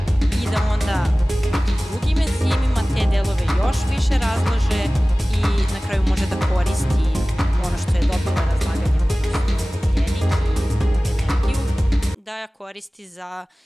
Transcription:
0.07 F1 F2 F3 D#4 G#4, kick, closed hi-hat, ride, shaker
0.21 C2 F2, snare, closed hi-hat, high conga
0.32 F2, snare, open hi-hat, ride, shaker
0.46 F2 G#3 C4 D#4 G4, snare, clap, closed hi-hat, shaker
0.56 F1, kick, snare, clap, closed hi-hat, ride, shaker
0.70 F2, snare, closed hi-hat
0.80 C2 F2 G#3 C4 D#4 G4, finger snap, snare, open hi-hat, ride, shaker
0.95 C3, closed hi-hat, mid tom, high conga, shaker
1.05 D#3, kick, closed hi-hat, ride, shaker
1.19 F1 F3, closed hi-hat
1.29 F1 G#4, kick, mid tom, open hi-hat, ride, shaker
1.43 F2 G#4, finger snap, snare, closed hi-hat, shaker
1.54 F2, kick, snare, clap, closed hi-hat, open hi-hat, high conga, shaker
1.68 F2, snare, closed hi-hat
1.78 F2, open hi-hat, ride, shaker
1.92 F2, closed hi-hat, shaker
2.02 F1 F2, kick, closed hi-hat, ride, shaker
2.16 C2 F2, snare, closed hi-hat, high conga
2.27 F2 A#4, snare, open hi-hat, ride, shaker
2.41 F2 G#3 C4 D#4 G4 A#4, closed hi-hat, shaker
2.51 F1, kick, snare, clap, closed hi-hat, ride, shaker
2.65 F2, snare, closed hi-hat
2.75 C2 F2 G#3 C4 D#4 G4, open hi-hat, ride, shaker
2.90 C3, closed hi-hat, mid tom, ride, high conga, shaker
3.00 D#3 G#3 C4 D#4 G4, kick, closed hi-hat, ride, shaker
3.14 F3, closed hi-hat
3.24 F1, kick, mid tom, open hi-hat, ride, shaker
3.38 C2 F2, finger snap, snare, closed hi-hat, mid tom, shaker
3.49 F2, kick, snare, clap, closed hi-hat, ride, high conga, shaker
3.63 F2 G#3 C4 D#4 G4, snare, closed hi-hat
3.73 F2, mid tom, open hi-hat, ride, shaker
3.87 F2, snare, closed hi-hat, shaker
3.97 F1 F2, kick, closed hi-hat, ride, shaker
4.12 C2 F2, snare, closed hi-hat, high conga
4.22 F2, snare, open hi-hat, ride, shaker
4.36 F2 G#3 C4 D#4 G4, snare, clap, closed hi-hat, shaker
4.46 F1, kick, snare, clap, closed hi-hat, ride, shaker
4.60 F2, snare, closed hi-hat
4.71 C2 F2 G#3 C4 D#4 G4, finger snap, snare, open hi-hat, ride, shaker
4.85 C3, closed hi-hat, mid tom, high conga, shaker
4.95 D#3, kick, closed hi-hat, ride, shaker
5.09 F1 F3, closed hi-hat
5.19 F1, kick, mid tom, open hi-hat, ride, shaker
5.33 F2, finger snap, snare, shaker
5.44 F2, kick, snare, clap, closed hi-hat, open hi-hat, high conga, shaker
5.58 F2, snare, closed hi-hat
5.68 F2, open hi-hat, ride, shaker
5.82 F2, closed hi-hat, shaker
5.93 F1 F2, kick, closed hi-hat, ride, shaker
6.07 C2 F2, snare, closed hi-hat, high conga
6.17 F2, snare, open hi-hat, ride, shaker
6.31 F2 G#3 C4 D#4 G4, closed hi-hat, shaker
6.42 F1, kick, snare, clap, closed hi-hat, ride, shaker
6.56 F2, snare, closed hi-hat
6.66 C2 F2 G#3 C4 D#4 G4, open hi-hat, ride, shaker
6.80 C3, closed hi-hat, mid tom, ride, high conga, shaker
6.90 D#3 G#3 C4 D#4 G4, kick, closed hi-hat, ride, shaker
7.04 F3, closed hi-hat, ride
7.15 F1 F3 G#3 C4 D#4 F4, kick, mid tom, open hi-hat, ride, shaker
7.29 F1, finger snap, closed hi-hat, mid tom, shaker
7.39 F2, kick, snare, clap, closed hi-hat, ride, high conga, shaker
7.53 F3, snare, closed hi-hat
7.64 F1 D#2, mid tom, open hi-hat, ride, shaker
7.77 F2, snare, closed hi-hat, shaker
7.88 F1 F2 A#4, kick, closed hi-hat, ride, shaker
8.02 C2 F2, snare, closed hi-hat, high conga
8.12 F2, snare, open hi-hat, ride, shaker
8.26 F2 G#3 C4 D#4 G4, snare, clap, closed hi-hat, shaker
8.36 F1, kick, snare, clap, closed hi-hat, ride, shaker
8.51 F2, snare, closed hi-hat
8.61 C2 F2 G#3 C4 D#4 G4, finger snap, snare, open hi-hat, ride, shaker
8.75 G#2, closed hi-hat, mid tom, high conga, shaker
8.85 D#3, kick, closed hi-hat, ride, shaker
8.99 F1 F3, closed hi-hat
9.09 F1 G#4, kick, mid tom, open hi-hat, ride, shaker
9.23 F2 G#4, finger snap, snare, closed hi-hat, shaker
9.34 F2, kick, snare, clap, closed hi-hat, open hi-hat, high conga, shaker
9.48 F2, snare, closed hi-hat
9.59 F2, open hi-hat, ride, shaker
9.72 F2, closed hi-hat, shaker
9.83 F1 F2, kick, closed hi-hat, ride, shaker
9.97 C2 F2, snare, closed hi-hat, high conga
10.07 F2, snare, open hi-hat, ride, shaker
10.21 F2 G#3 C4 D#4 G4 G#4, closed hi-hat, shaker
10.32 F1, kick, snare, clap, closed hi-hat, ride, shaker
10.45 F2, snare, closed hi-hat
10.56 C2 F2 G#3 C4 D#4 G4, open hi-hat, ride, shaker
10.70 G#2, closed hi-hat, mid tom, ride, high conga, shaker
10.80 D#3 G#3 C4 D#4 G4 G#4, kick, closed hi-hat, ride, shaker
10.94 F3, closed hi-hat
11.05 F1, kick, mid tom, open hi-hat, ride, shaker
11.19 C2 F2, finger snap, snare, mid tom, shaker
11.29 F2, kick, snare, clap, closed hi-hat, ride, high conga, shaker
11.43 F2 G#3 C4 D#4 G4, snare, closed hi-hat
11.54 F2, mid tom, open hi-hat, ride, shaker
11.68 F2, snare, closed hi-hat, shaker
11.78 F1 F2, kick, closed hi-hat, ride, shaker
11.92 C2 F2, snare, closed hi-hat, high conga
12.03 F2, snare, open hi-hat, ride, shaker

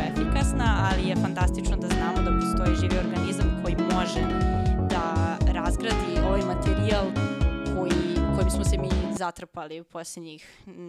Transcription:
Already playing: C#3 E3 A3 C#4 F#4
0.16 A1 E3 A3 C#4 E4, closed hi-hat
0.28 A1
0.41 kick, closed hi-hat
0.53 A1
0.66 kick, closed hi-hat
0.78 A2 D#4
0.91 A1, snare, clap, closed hi-hat
1.03 E3 A3 C#4
1.16 A2, open hi-hat
1.41 F#1 C#3 F#3 A3 E4, kick, closed hi-hat
1.66 F#1, closed hi-hat
1.79 F#3 A3 E4
1.91 F#1 F#4, snare, clap, closed hi-hat
2.16 F#1 F#3 A3 E4, closed hi-hat
2.29 F#1
2.41 closed hi-hat
2.53 F#1
2.66 D#4, kick, closed hi-hat
2.78 F#2
2.91 F#1, snare, clap, closed hi-hat
3.04 F#3 A3 E4
3.16 F#2 C#4, open hi-hat
3.41 F#1 F#3 A3 D#4 E4 D#5, kick, closed hi-hat
3.66 F#1, closed hi-hat
3.78 F#3 A3 E4
3.91 F#1, snare, clap, closed hi-hat
4.16 F#1 F#3 A3 E4 F#4, closed hi-hat
4.23 E4
4.28 F#1 F#4
4.41 kick, closed hi-hat
4.53 F#1
4.66 kick, closed hi-hat
4.78 F#2
4.91 F#1, snare, clap, closed hi-hat
5.04 F#3 A3 E4
5.16 F#2, open hi-hat
5.41 G#1 C3 G#3 C4 D#4, kick, closed hi-hat
5.66 G#1, closed hi-hat
5.78 G#3 C4 F#4
5.91 G#1 G#4, snare, clap, closed hi-hat
6.16 G#1 G#3 C4 E4 D#5, closed hi-hat
6.28 G#1
6.41 closed hi-hat
6.53 G#1
6.66 D#4, kick, closed hi-hat
6.79 G#2
6.91 G#1, snare, clap, closed hi-hat
7.03 G#3 C4 D#4
7.16 G#2 C#4, open hi-hat
7.41 C#2 C#3 E3 G#3 C#4 E4, kick, closed hi-hat
7.66 C#2, closed hi-hat
7.78 G#3 C#4 E4
7.91 C#2 D#4, snare, clap, closed hi-hat
8.16 C#2 G#3 C#4 E4, closed hi-hat
8.29 C#2
8.41 kick, closed hi-hat
8.54 C#2
8.66 kick, closed hi-hat
8.79 C#3
8.91 C#2, snare, clap, closed hi-hat
9.04 G#3 C#4 E4

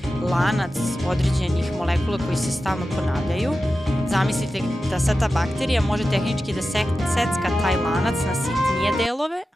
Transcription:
0.03 A#1 C#3 C4 C#4 D#4 G#4 C5, kick, closed hi-hat, low conga, claves, shekere
0.15 D#3, kick, closed hi-hat
0.27 C3 C#4 D#4 G#4 C5, snare, closed hi-hat, shekere
0.39 A#1 D#3 C4 C#4 D#4 G#4, snare, closed hi-hat
0.51 C#3, closed hi-hat, high conga, claves, shekere
0.63 muted fingered electric bass stroke, closed hi-hat
0.75 A#2 F3 C4 C#4 D#4 G#4 A#4 C5, open hi-hat, high conga, shekere
0.87 D#4 G#4 C5, closed hi-hat, low conga, claves
0.99 F1 D#3 D#4 G#4 C5, closed hi-hat, shekere
1.11 C2 F3, snare, closed hi-hat
1.22 G#3 C4 D#4 G4 G#4 C5, kick, snare, closed hi-hat, high conga, claves, shekere
1.36 kick, closed hi-hat
1.47 D#2 D#3 G#3 C4 D#4 G#4, closed hi-hat, high conga, shekere
1.59 snare, closed hi-hat, claves
1.71 D#4 G#4, muted fingered electric bass stroke, closed hi-hat, low conga, shekere
1.83 D#2 G#4 C5, closed hi-hat, high conga
1.95 A#1 C#4 D#4 G#4 C5, muted clean electric guitar stroke, kick, closed hi-hat, low conga, claves, shekere
2.07 D#3, closed hi-hat
2.18 C3 C4 C#4 D#4 G#4 C5, kick, snare, closed hi-hat, shekere
2.32 A#1 D#3, snare, closed hi-hat
2.42 C#3, closed hi-hat, high conga, claves, shekere
2.56 muted fingered electric bass stroke, high conga
2.66 G2 F3 C#4 D#4 G#4 C5, closed hi-hat, high conga, shekere
2.78 D#4 G#4 C5, snare, closed hi-hat, low conga, claves
2.89 F1 D#3 G#3 C4 D#4 G4 G#4 C5, closed hi-hat, shekere
3.04 F1 F3
3.14 D#4 G#4 C5 G#5, kick, snare, closed hi-hat, high conga, claves, shekere
3.27 F2, kick, closed hi-hat
3.39 D#3 D#5, closed hi-hat, high conga, shekere
3.50 snare, closed hi-hat, claves
3.62 D#2 F3 D#4 G#4 C5, kick, open hi-hat, low conga, shekere
3.74 G#4 C5
3.86 A#1 C#3 C4 C#4 D#4 G#4 C5, kick, closed hi-hat, low conga, claves, shekere
3.98 D#3, kick, closed hi-hat, high conga
4.10 C3 C#4 D#4 G#4 C5, snare, closed hi-hat, shekere
4.22 A#1 D#3 C4 C#4 D#4 A#4, snare, closed hi-hat
4.34 C#3, closed hi-hat, high conga, claves, shekere
4.46 muted fingered electric bass stroke, closed hi-hat
4.58 A#2 F3 C4 C#4 D#4 G#4 C5, open hi-hat, high conga, shekere
4.70 D#4 G#4 C5, closed hi-hat, claves
4.82 F1 D#3 D#4 G#4 C5, closed hi-hat, shekere
4.95 C2 F3, closed hi-hat
5.06 G#3 C4 D#4 G4 G#4 C5, kick, snare, closed hi-hat, high conga, claves, shekere
5.19 kick, snare, closed hi-hat
5.30 D#2 D#3 G#3 C4 D#4 G4, closed hi-hat, high conga, shekere
5.42 snare, closed hi-hat, claves
5.55 F3 D#4 C5, muted fingered electric bass stroke, muted clean electric guitar stroke, closed hi-hat, low conga, shekere
5.67 D#2, closed hi-hat, high conga
5.78 A#1 C#3 C#4 D#4 G#4 C5, kick, closed hi-hat, low conga, claves, shekere
5.91 D#3, closed hi-hat
6.02 C3 C4 C#4 D#4 G#4 C5, kick, snare, closed hi-hat, shekere
6.14 A#1 D#3, snare, closed hi-hat
6.27 C#3, closed hi-hat, high conga, claves, shekere
6.39 muted fingered electric bass stroke
6.50 G2 F3 C#4 D#4 G#4 C5, closed hi-hat, high conga, shekere
6.63 closed hi-hat, low conga, claves
6.74 F1 D#3 G#3 C4 D#4 G4 G#4 C5, closed hi-hat, shekere
6.87 F1 F3, high conga
6.98 F3 D#4 F4 G#4 C5 F5, kick, snare, closed hi-hat, high conga, claves, shekere
7.10 F2, snare, closed hi-hat
7.23 D#3, snare, high conga, shekere
7.36 claves
7.46 D#2 F3 G#3 D#4 G#4 C5 G#5, snare, low conga, shekere
7.58 G#4 C5, snare
7.70 A#1 D#3 C4 C#4 D#4 G#4 C5, kick, closed hi-hat, high conga, claves, shekere
7.94 F2 C#3 A#3 C#4 D#4 G#4 A#4 C5 A#5, snare, closed hi-hat, high conga, shekere
8.08 F3, kick, closed hi-hat, high conga, shekere
8.19 G#1 C4 C#4 D#4 G4, kick, snare, closed hi-hat, claves, shekere
8.33 C#3
8.43 A#1 D#3 C4 C#4 G#4 C5 C6, muted clean electric guitar stroke, open hi-hat, low conga, shekere
8.55 F3, kick, claves, shekere
8.67 G#3 C4 D#4 G4 G#4 C5, muted fingered electric bass stroke, kick, closed hi-hat, high conga, low conga, shekere
8.80 F1 G#4 C5
8.92 D#3 A#3 D#4 G#4 A#4 A#5, snare, closed hi-hat, high conga, claves, shekere

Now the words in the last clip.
lanac određenih molekula koji se stalno ponavljaju, zamislite da sad ta bakterija može tehnički da sek, secka taj lanac na sitnije delove,